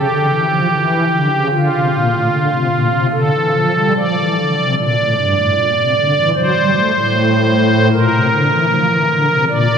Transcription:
pipe organ
Already playing: G4
0.09 D3
0.28 E3
0.49 F3
0.70 E3
1.11 D3
1.32 C#3
1.51 D3 F4
1.71 C3
1.91 A#2
2.11 A2
2.30 D3
2.51 C3
2.70 A#2
2.91 C3
3.12 D3 A4
3.32 E3
3.53 F3
3.74 G3
3.96 F3 D5
4.17 E3
4.37 D3
4.58 C3
4.77 A#2 D5
4.98 A2
5.17 G2
5.37 A2
5.57 A#2
5.77 C3
5.97 D3
6.15 E3
6.35 F#3 C5
6.55 G3
6.75 A3
6.95 A2
7.92 A#2 A#4
8.11 C3
8.30 D3
8.49 E3
8.70 F3
8.89 E3
9.10 D3
9.29 C3
9.49 A#2 D5
9.69 A2

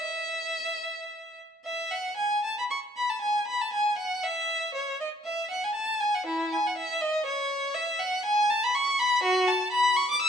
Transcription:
violin
Already playing: E5
1.65 E5
1.91 F#5
2.17 G#5
2.45 A5
2.59 B5
2.70 C#6
2.96 B5
3.09 A5
3.21 G#5
3.47 B5
3.61 A5
3.73 G#5
3.98 F#5
4.23 E5
4.75 C#5
5.01 D#5
5.25 E5
5.51 F#5
5.64 G#5
5.75 A5
6.00 G#5
6.14 F#5
6.26 E4
6.52 G#5
6.67 F#5
6.77 E5
7.01 D#5
7.26 C#5
7.74 E5
7.99 F#5
8.25 G#5
8.50 A5
8.64 B5
8.75 C#6
8.99 B5
9.23 F#4
9.48 A5
9.72 B5
9.97 C#6
10.11 D6
10.22 E6

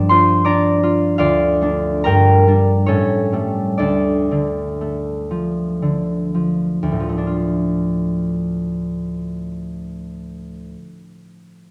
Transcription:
harp
Already playing: G2 F3 D4 A#4 D5 G5 A#5
0.09 F4 C5 C6
0.45 D4 D5 A#5 D6
0.83 F4
1.18 D2 F4 D5 F5
1.61 A3 D4
2.04 G2 A#4 G5 A#5
2.47 G3 D4
2.86 A2 C#4 A4 C#5
3.32 G3 A3
3.78 D2 D4 A4 D5
4.31 D3
4.81 A3
5.31 F3
5.82 D3
6.35 F3
6.83 D2
6.92 A2
7.00 F3
7.09 A3
7.18 D4
7.27 F4

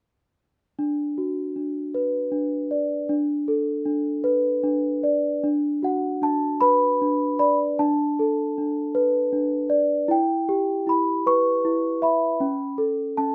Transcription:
celesta
0.79 D4
1.18 F#4
1.56 D4
1.95 B4
2.32 D4
2.71 D5
3.09 D4
3.48 A4
3.85 D4
4.24 B4
4.64 D4
5.03 D5
5.44 D4
5.83 F#4 F#5
6.22 D4 A5
6.61 B4 B5
7.01 D4
7.39 D5 B5
7.79 D4 A5
8.19 A4
8.58 D4
8.95 B4
9.33 D4
9.70 D5
10.08 E4 G5
10.49 G4
10.87 E4 B5
11.27 B4 C#6
11.65 E4
12.02 E5 B5
12.40 C#4
12.78 A4
13.17 C#4 A5

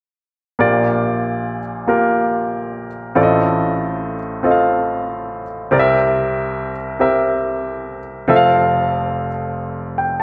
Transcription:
grand piano
0.59 A#1 A#2 A#3 F4 G4 D5
1.87 A#3 F4 G4 A#4
3.15 A1 A2 C4 F4 A4 D5
3.23 D#5
4.43 C4 F4 A4 D#5
4.51 F5
5.71 C2 C3 C4 G4 A#4 D5
5.79 E5
7.00 C4 G4 A#4 E5
8.28 F1 F2 C4 F4 A4 E5
8.36 F5
9.98 G5

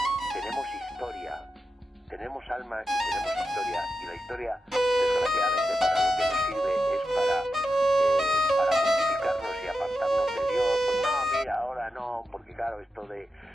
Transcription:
fiddle
0.05 C#6
0.20 B5
0.30 G#5
0.43 A#5
0.53 G#5
0.82 F#5
0.88 G#5
0.95 F#5
2.87 G#5
3.00 A#5
3.12 G#5
3.25 E5
3.36 F#5
3.46 G#5
3.74 A#5
4.72 B4
5.25 D#5
5.57 E5
5.81 E5 F#5
5.96 F#5
6.20 E5
6.32 D#5
6.53 C#5
7.06 B4
7.54 D#5
7.64 C#5
8.19 D#5
8.50 C#5
8.71 D#5 E5
8.86 E5
8.98 D#5
9.21 C#5
9.41 A#4
9.74 B4
9.96 C#5
10.28 A#4
10.37 C#5
10.49 B4
11.04 D#5
11.34 E5

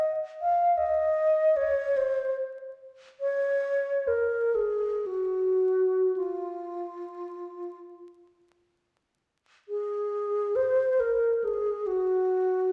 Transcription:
alto flute
Already playing: D#5
0.41 F5
0.77 D#5
1.56 C#5
1.97 C5
3.21 C#5
4.08 A#4
4.55 G#4
5.06 F#4
6.16 F4
9.69 G#4
10.56 C5
11.00 A#4
11.44 G#4
11.87 F#4

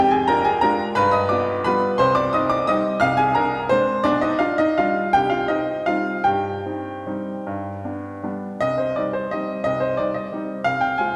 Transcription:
upright piano
Already playing: F2 G4 G5
0.11 G#4 G#5
0.28 D4 F4 A#4 A#5
0.44 G#4 G#5
0.61 G#3 D4 F4 A#4 A#5
0.95 G2 B4 B5
1.11 D#5 D#6
1.29 B3 F4 D5 D6
1.64 G3 B3 F4 B4 B5
1.98 C2 C5 C6
2.15 D5 D6
2.33 C4 D#4 D#5 D#6
2.50 D5 D6
2.67 G3 C4 D#4 D#5 D#6
3.00 C2 F5 F6
3.17 G#4 G#5
3.35 D4 A#4 A#5
3.69 G#3 C4 D4 C5
4.04 B1 D4 D5
4.21 D#4 D#5
4.39 D4 F4 F5
4.58 D#4 D#5
4.78 G3 D4 F4 F5
5.13 C2 G4 G5
5.30 F4 F5
5.48 C4 D#4 D#5
5.86 G3 C4 D#4 F4 F5
6.24 G2 G4 G5
6.65 C4 D#4
7.07 G3 C4 D#4
7.47 G2
7.84 B3 D4
8.23 G3 B3 D4
8.61 C2 D#5
8.78 C5
8.96 G3 C4 D#4 D5
9.13 C5
9.31 G3 C4 D#4 D#5
9.64 C2 D#5
9.80 C5
9.97 G3 C4 D#4 D5
10.14 D#5
10.33 G3 C4 D#4
10.64 C2 F5
10.81 G5
10.98 G#3 C4 F4 G#5

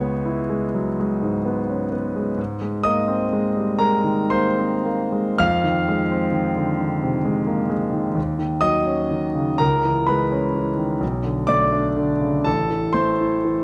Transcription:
grand piano
Already playing: C#2 G#3 C#5 C#6
0.00 B3
0.25 E4
0.50 G#3
0.74 F#3
1.00 G#3
1.22 G#2
1.45 B3
1.70 C#4
1.92 B3
2.16 G#3
2.37 G#2
2.62 G#3
2.83 A#3 D#5 D#6
3.08 C4
3.33 G#3
3.57 G3
3.79 G#3 A#4 A#5
4.04 D#3
4.30 A#3 C5 C6
4.58 C4
4.85 A#3
5.12 G#3
5.38 F2 F5 F6
5.64 D#3
5.88 G#3
6.11 C4
6.32 D#3
6.56 D3
6.79 D#3
7.03 C3
7.25 G#3
7.47 A#3
7.70 G#3
7.93 D#3
8.15 D#2
8.39 D#3
8.61 F#3 D#5 D#6
8.86 C#4
9.11 D#3
9.35 C#3
9.58 C#2 A#4 A#5
9.85 E3
10.07 G#3 B4 B5
10.31 C#4
10.54 E3
10.77 D#3
11.00 B1
11.24 D3
11.47 A3 D5 D6
11.72 D4
11.96 D3
12.21 C#3
12.44 A1 A4 A5
12.70 E3
12.93 A3 C5 C6
13.21 E4
13.45 E3

